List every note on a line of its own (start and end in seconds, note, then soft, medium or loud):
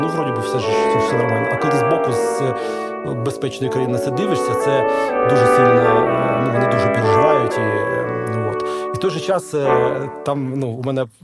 0.00 0.14 E2 medium
0.00 0.15 A3 medium
0.00 0.16 D4 medium
0.00 0.59 G4 medium
0.00 0.12 B4 soft
0.13 0.61 D2 medium
0.13 0.61 G3 medium
0.13 0.40 A4 medium
0.13 0.62 B4 medium
0.38 0.62 G4 medium
0.61 1.11 C#2 medium
0.61 1.11 A3 loud
0.61 1.10 F#4 medium
0.61 0.86 F#4 medium
0.61 1.60 C#5 medium
0.86 1.09 E4 medium
1.09 1.60 A1 medium
1.09 1.58 A#3 medium
1.09 1.21 D4 medium
1.09 1.59 E4 medium
1.34 2.11 C#4 medium
1.58 2.08 A#1 medium
1.58 2.08 A#3 loud
1.58 2.10 G4 medium
1.58 1.85 F#5 medium
1.83 2.08 E5 medium
2.08 2.59 A1 medium
2.08 2.62 A#3 loud
2.08 3.36 F#4 medium
2.08 3.12 F#4 medium
2.08 3.12 D5 medium
2.60 3.10 A2 medium
2.60 3.36 A3 medium
3.10 3.60 A1 medium
3.10 3.36 E4 soft
3.10 3.36 C#5 soft
3.61 4.13 D2 medium
3.61 3.89 A3 medium
3.61 4.08 F#4 soft
3.61 4.55 F#5 medium
3.87 4.10 C#4 medium
4.11 4.59 F#2 medium
4.11 4.59 B3 medium
4.11 4.62 F#4 medium
4.11 4.37 F#4 medium
4.35 5.08 A4 medium
4.60 4.94 E2 medium
4.60 5.10 C#4 medium
4.60 5.10 A4 medium
4.60 4.85 E5 medium
4.83 5.07 D5 medium
5.08 5.58 D2 medium
5.08 5.83 B3 loud
5.08 5.56 G4 medium
5.08 6.07 G4 medium
5.08 6.03 D5 medium
5.57 6.06 E2 medium
5.57 5.68 G4 medium
5.81 6.05 A3 loud
5.81 6.07 F#4 medium
6.05 6.52 C#2 medium
6.05 6.52 G3 loud
6.05 6.52 E4 medium
6.05 6.53 F#4 medium
6.05 6.52 E5 medium
6.53 6.98 C#2 medium
6.53 7.00 G3 loud
6.53 7.00 E4 medium
6.53 7.03 G4 medium
6.53 7.03 E5 medium
7.01 7.50 A1 medium
7.01 7.52 A3 loud
7.01 7.52 D4 medium
7.01 7.53 F#4 medium
7.01 7.52 D5 medium
7.50 8.05 A1 medium
7.50 8.05 E3 medium
7.50 8.04 E4 medium
7.50 8.03 G4 medium
7.50 8.05 C#5 medium
8.03 9.37 D2 medium
8.03 9.37 D3 medium
8.03 9.37 F#4 medium
8.03 9.35 F#4 medium
8.03 9.37 D5 soft
9.63 9.85 D2 medium
9.63 9.85 D3 loud
9.63 9.85 F#3 medium
9.63 9.85 A3 medium
9.63 9.85 D4 medium